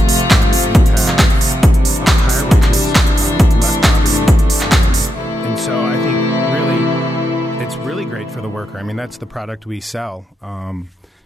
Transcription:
Already playing: string section C3 F3 A3 F4
0.09 open hi-hat
0.20 closed hi-hat
0.31 kick, clap, closed hi-hat
0.42 closed hi-hat
0.53 open hi-hat
0.64 closed hi-hat
0.75 kick, closed hi-hat
0.86 closed hi-hat
0.97 open hi-hat
1.08 clap, closed hi-hat
1.19 kick, clap, closed hi-hat
1.30 closed hi-hat
1.41 open hi-hat
1.52 closed hi-hat
1.63 string section E3 G3 D4, kick, closed hi-hat
1.74 closed hi-hat
1.85 open hi-hat
1.96 closed hi-hat
2.07 kick, clap, closed hi-hat
2.18 closed hi-hat
2.29 open hi-hat
2.40 closed hi-hat
2.51 kick, closed hi-hat
2.62 clap, closed hi-hat
2.73 open hi-hat
2.84 closed hi-hat
2.95 kick, clap, closed hi-hat
3.06 closed hi-hat
3.17 open hi-hat
3.28 closed hi-hat
3.40 string section A3, kick, closed hi-hat
3.51 closed hi-hat
3.62 open hi-hat
3.73 closed hi-hat
3.84 kick, clap, closed hi-hat
3.95 closed hi-hat
4.06 open hi-hat
4.17 closed hi-hat
4.28 kick, closed hi-hat
4.39 closed hi-hat
4.50 open hi-hat
4.61 clap, closed hi-hat
4.72 kick, clap, closed hi-hat
4.83 closed hi-hat
4.94 open hi-hat
5.05 closed hi-hat
5.16 string section C3 E3 A3 E4

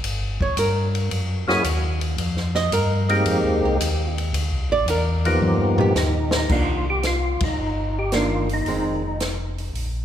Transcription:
0.03 tonewheel organ G1, ride
0.40 tonewheel organ G1, hollow-body jazz guitar C#5, kick
0.57 tonewheel organ G2, hollow-body jazz guitar A#4, hi-hat pedal, ride
0.95 ride
1.11 tonewheel organ F#2, ride
1.48 tonewheel organ F#2 F#3 A#3 C#4 E4 G#4, hollow-body jazz guitar F#4, snare
1.64 tonewheel organ D#2, hi-hat pedal, ride
2.01 ride
2.18 tonewheel organ F2, ride
2.37 snare
2.55 hollow-body jazz guitar D#5, snare
2.72 tonewheel organ G2, hollow-body jazz guitar A#4, hi-hat pedal, ride
3.09 tonewheel organ G#3 A#3 C4 D#4 G4, ride
3.25 tonewheel organ F2, ride
3.44 tonewheel organ D#2
3.62 tonewheel organ C2, hollow-body jazz guitar G4
3.80 tonewheel organ D#2, hi-hat pedal, ride
4.18 ride
4.33 tonewheel organ D2, ride
4.51 tonewheel organ C2
4.69 tonewheel organ A1, hollow-body jazz guitar D5
4.86 tonewheel organ E2, hi-hat pedal, ride
4.90 hollow-body jazz guitar A#4
5.25 tonewheel organ F3 A#3 B3 D#4 G4, ride
5.41 tonewheel organ G2, mid tom
5.78 hollow-body jazz guitar G4, floor tom
5.95 tonewheel organ D#2 D#4, snare, hi-hat pedal
6.31 snare
6.36 tonewheel organ D#4
6.49 tonewheel organ C2 F4, hollow-body jazz guitar D#3 A#3 D4, kick, crash
6.90 tonewheel organ G4
7.03 tonewheel organ F4, snare, closed hi-hat
7.40 tonewheel organ C2 D#4, kick, ride
7.58 tonewheel organ G1
7.99 tonewheel organ G4
8.12 hollow-body jazz guitar D#3 A#3 D4, tonewheel organ F4, snare, closed hi-hat
8.49 open hi-hat
8.53 tonewheel organ D#4
8.65 tonewheel organ F1, hollow-body jazz guitar D#3 G#3 C4, open hi-hat
9.20 snare, closed hi-hat
9.58 open hi-hat
9.74 tonewheel organ A#1, open hi-hat

